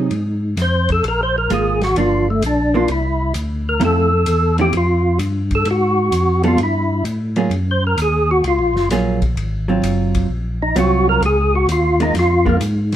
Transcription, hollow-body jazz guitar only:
Already playing: F#3 C4 D#4
1.50 G#3 A#3 F4
1.97 F3 A#3 D4
2.74 E3 A#3 D4
3.80 F3 A3 C4 E4
4.59 F3 A3 C4 E4
6.44 G3 B3 F4 A4
7.37 F#3 A#3 F4 G#4
8.91 F#3 A#3 F4 G#4
9.68 F#3 C4 F4
10.76 F#3 C4 F4
12.00 G#3 A#3 F4
12.45 G#3 A#3 F4

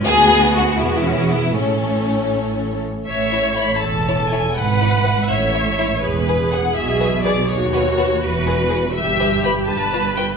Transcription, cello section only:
0.06 D2
0.79 E2
1.55 A2
3.08 A2
3.82 E2
4.57 G#2
5.30 A2
6.03 E2
6.77 B2
7.50 D#2
8.23 E2
8.96 G2
9.68 G2

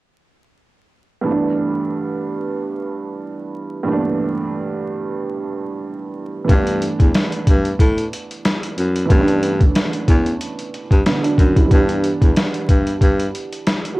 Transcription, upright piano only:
1.21 G2 E3
1.26 A3 B3
1.30 D4
3.83 G2 E3
3.88 A3 A#3
3.92 D4
3.96 B3
6.44 E3 A3
6.50 B3 D4
9.06 E3 A3
9.12 B3 C#4
9.21 D4
11.06 D3 B3
11.24 F#3 D4
11.56 G3 E4
11.66 E3 G3
11.72 B3 D4
13.94 F#3

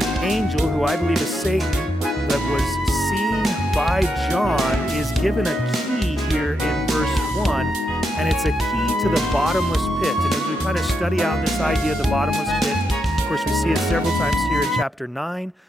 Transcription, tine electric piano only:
0.00 A#3 C4 D#4 E4
0.07 F#4
0.57 B3 D#4 F4 G#4
2.01 B3 D#4 E4 G#4
2.08 F4
2.87 A#3 C#4 E4 G#4
4.29 A#3 C#4 E4 F#4
4.58 A#3 C#4 E4 G#4
5.16 A#3 C#4 D#4 F#4
6.59 A#3 C#4 D4 F#4
6.66 D#4
7.44 G#3 B3 D#4 F#4
8.87 G#3 B3 D#4 G#4
9.17 A#3 B3 D#4 F#4
9.23 C4
9.74 G#3 B3 D#4 F4
11.18 G#3 B3 D#4 G#4
12.03 G#3 A#3 C#4 E4
13.46 G#3 A#3 C#4 D#4
13.75 G#3 A#3 C#4 E4
14.32 F#3 A#3 C#4 D#4

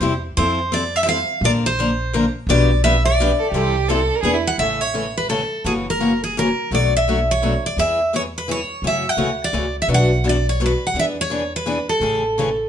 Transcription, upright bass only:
0.00 E2
0.37 F2
1.41 A#1
2.47 B1
3.52 C2
4.23 E2
4.58 A1
5.65 F#1
6.71 B1
7.77 E2
8.82 F#2
9.17 D2
9.53 C#2
9.88 B1
10.94 E2
12.00 A1

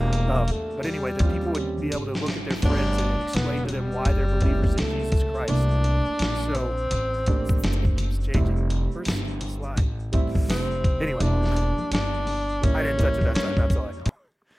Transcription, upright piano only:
Already playing: A#2 G3 D4 F#4
1.20 G3 C4 C#4 F4
1.55 G3 C4 C#4 G4
2.63 A3 B3 F#4 C#5
4.41 A3 B3 C#4 E4
5.48 A3 A#3 D4 E4
7.27 A3 A#3 D4 G4
8.34 G3 A3 C4 E4
10.12 G3 A3 C4 E4
11.19 G3 A#3 D4 E4
12.62 G3 A#3 C#4 E4
12.97 G3 A#3 C#4 E4
14.05 C4 F4

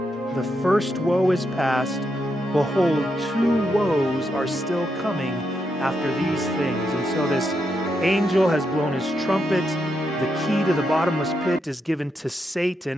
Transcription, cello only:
0.12 C4
1.24 C#4
2.35 C#4
3.44 D#4
4.55 C#4
5.66 D#4
6.74 E4
7.86 F#4
8.97 D#4
10.08 C#4
11.21 C4

